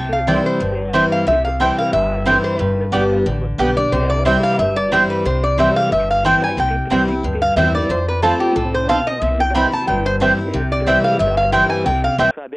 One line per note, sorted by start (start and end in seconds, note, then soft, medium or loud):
0.00 0.36 C2 medium
0.00 0.58 C3 medium
0.00 0.12 G5 medium
0.13 0.27 F5 medium
0.27 0.59 E3 medium
0.27 0.59 G3 medium
0.27 0.37 C4 medium
0.27 0.60 C4 loud
0.27 0.37 E4 medium
0.27 0.60 E4 loud
0.27 0.37 C5 medium
0.27 0.45 D5 medium
0.27 0.38 G5 medium
0.46 0.77 C5 medium
0.60 1.02 G1 medium
0.60 1.24 G2 medium
0.93 1.25 E3 medium
0.93 1.26 G3 medium
0.93 1.03 C4 loud
0.93 1.26 C4 loud
0.93 1.03 E4 loud
0.93 1.26 E4 medium
0.93 1.04 C5 loud
0.93 1.04 G5 loud
1.12 1.27 F5 loud
1.27 1.69 C2 loud
1.27 1.90 C3 medium
1.27 1.44 E5 medium
1.45 1.60 F5 medium
1.60 1.92 E3 medium
1.60 1.92 G3 medium
1.60 1.70 C4 medium
1.60 1.92 C4 medium
1.60 1.70 E4 medium
1.60 1.93 E4 loud
1.60 1.70 C5 loud
1.60 1.70 G5 loud
1.60 1.78 G5 medium
1.78 1.93 F5 loud
1.93 2.35 G1 medium
1.93 2.57 G2 loud
1.93 2.41 E5 medium
2.26 2.58 E3 medium
2.26 2.58 G3 loud
2.26 2.36 C4 medium
2.26 2.59 C4 medium
2.26 2.36 E4 loud
2.26 2.59 E4 loud
2.26 2.36 C5 loud
2.26 2.37 G5 loud
2.44 2.59 C5 medium
2.59 2.80 G1 loud
2.59 3.23 G2 loud
2.59 3.11 B4 medium
2.92 3.21 G1 medium
2.92 3.24 G3 medium
2.92 3.02 B3 loud
2.92 3.25 B3 loud
2.92 3.25 D4 medium
2.92 3.03 G4 medium
2.92 3.25 G4 loud
2.92 3.03 D5 loud
2.92 3.03 G5 loud
3.26 3.54 A1 medium
3.26 3.89 D3 loud
3.58 3.87 B1 medium
3.58 3.76 G3 medium
3.58 3.69 B3 medium
3.58 3.76 B3 medium
3.58 3.77 D4 medium
3.58 3.69 G4 loud
3.58 3.75 G4 loud
3.58 3.69 D5 medium
3.58 3.69 G5 loud
3.76 3.92 D4 medium
3.76 3.92 G4 medium
3.76 3.92 D5 loud
3.92 4.34 C2 loud
3.92 4.56 C3 medium
3.92 4.10 C5 medium
4.10 4.25 D5 loud
4.25 4.57 E3 medium
4.25 4.58 G3 medium
4.25 4.35 C4 medium
4.25 4.58 C4 medium
4.25 4.35 E4 medium
4.25 4.58 E4 loud
4.25 4.36 C5 loud
4.25 4.43 E5 medium
4.25 4.36 G5 loud
4.43 4.58 F5 loud
4.59 5.01 G1 medium
4.59 5.22 G2 loud
4.59 4.76 E5 medium
4.76 4.91 D5 loud
4.92 5.24 E3 medium
4.92 5.24 G3 medium
4.92 5.02 C4 loud
4.92 5.24 C4 loud
4.92 5.02 E4 loud
4.92 5.25 E4 loud
4.92 5.02 C5 loud
4.92 5.09 C5 medium
4.92 5.02 G5 loud
5.10 5.25 B4 medium
5.25 5.67 C2 medium
5.25 5.89 C3 medium
5.25 5.43 C5 medium
5.43 5.58 D5 medium
5.58 5.90 E3 medium
5.58 5.90 G3 medium
5.58 5.68 C4 medium
5.58 5.91 C4 medium
5.58 5.68 E4 medium
5.58 5.91 E4 medium
5.58 5.68 C5 loud
5.58 5.76 E5 medium
5.58 5.69 G5 medium
5.76 5.91 F5 loud
5.91 6.33 G1 medium
5.91 6.55 G2 medium
5.91 6.09 E5 medium
6.11 6.25 F5 loud
6.25 6.42 E3 medium
6.25 6.42 G3 loud
6.25 6.34 C4 medium
6.25 6.42 C4 loud
6.25 6.35 E4 loud
6.25 6.41 E4 medium
6.25 6.35 C5 loud
6.25 6.35 G5 loud
6.25 6.43 G5 medium
6.42 6.58 C4 medium
6.42 6.57 E4 medium
6.42 6.58 G#5 loud
6.57 6.78 C2 loud
6.57 7.21 C3 medium
6.57 6.92 G5 medium
6.90 7.19 C2 medium
6.90 7.08 E3 medium
6.90 7.08 G3 loud
6.90 7.01 C4 loud
6.90 7.09 C4 medium
6.90 7.01 E4 medium
6.90 7.07 E4 loud
6.90 7.01 C5 loud
6.90 7.01 G5 loud
7.08 7.24 C4 soft
7.08 7.23 E4 medium
7.23 7.52 D2 medium
7.23 7.87 G2 medium
7.42 7.56 F5 loud
7.56 7.85 E2 loud
7.56 7.74 E3 medium
7.56 7.74 G3 medium
7.56 7.67 C4 medium
7.56 7.75 C4 loud
7.56 7.67 E4 medium
7.56 7.73 E4 loud
7.56 7.67 C5 loud
7.56 7.74 E5 medium
7.56 7.67 G5 loud
7.74 7.90 C4 soft
7.74 7.89 E4 medium
7.74 7.90 D5 loud
7.89 8.31 F2 loud
7.89 8.53 F2 loud
7.89 8.08 C5 medium
8.08 8.22 B4 medium
8.22 8.54 F3 medium
8.22 8.55 A3 loud
8.22 8.33 C4 medium
8.22 8.55 C4 loud
8.22 8.33 F4 medium
8.22 8.56 F4 medium
8.22 8.40 A4 medium
8.22 8.33 C5 loud
8.22 8.33 A5 loud
8.40 8.55 G4 medium
8.56 8.97 C2 medium
8.56 8.87 A2 loud
8.56 8.73 A4 medium
8.74 8.89 C5 loud
8.89 9.21 B2 medium
8.89 8.99 C4 medium
8.89 8.99 F4 medium
8.89 8.99 C5 loud
8.89 9.06 F5 loud
8.89 8.99 A5 loud
9.07 9.22 D#5 loud
9.22 9.63 C2 loud
9.22 9.85 C3 loud
9.22 9.39 E5 medium
9.40 9.54 G5 loud
9.54 9.72 E3 medium
9.54 9.72 G3 medium
9.54 9.65 C4 medium
9.54 9.73 C4 medium
9.54 9.65 E4 medium
9.54 9.71 E4 loud
9.54 9.65 C5 loud
9.54 9.65 G5 loud
9.54 9.72 B5 loud
9.72 9.88 C4 soft
9.72 9.87 E4 medium
9.72 9.87 A5 loud
9.87 10.29 G1 medium
9.87 10.51 G2 medium
9.87 10.05 G5 medium
10.06 10.15 C5 loud
10.20 10.38 E3 loud
10.20 10.38 G3 loud
10.20 10.31 C4 medium
10.20 10.38 C4 medium
10.20 10.31 E4 medium
10.20 10.37 E4 loud
10.20 10.31 C5 loud
10.20 10.31 G5 loud
10.38 10.54 C4 medium
10.38 10.53 E4 medium
10.54 10.95 C2 loud
10.54 11.17 C3 loud
10.72 10.87 D5 medium
10.87 11.18 E3 medium
10.87 11.19 G3 medium
10.87 10.97 C4 medium
10.87 11.19 C4 medium
10.87 10.97 E4 medium
10.87 11.19 E4 medium
10.87 10.97 C5 medium
10.87 11.04 E5 medium
10.87 10.97 G5 loud
11.04 11.19 F5 loud
11.19 11.61 G1 medium
11.19 11.83 G2 loud
11.19 11.37 E5 medium
11.37 11.52 F5 loud
11.52 11.84 E3 medium
11.52 11.85 G3 medium
11.52 11.62 C4 medium
11.52 11.85 C4 medium
11.52 11.63 E4 loud
11.52 11.85 E4 loud
11.52 11.63 C5 medium
11.52 11.69 G5 medium
11.52 11.63 G5 loud
11.70 11.85 G#5 loud
11.86 12.07 C2 loud
11.86 12.31 C3 loud
11.86 12.03 G5 medium
12.04 12.19 F5 loud
12.18 12.31 C2 medium
12.18 12.31 E3 loud
12.18 12.31 G3 medium
12.18 12.28 C4 medium
12.18 12.31 C4 medium
12.18 12.29 E4 medium
12.18 12.31 E4 loud
12.18 12.29 C5 loud
12.18 12.31 E5 medium
12.18 12.29 G5 loud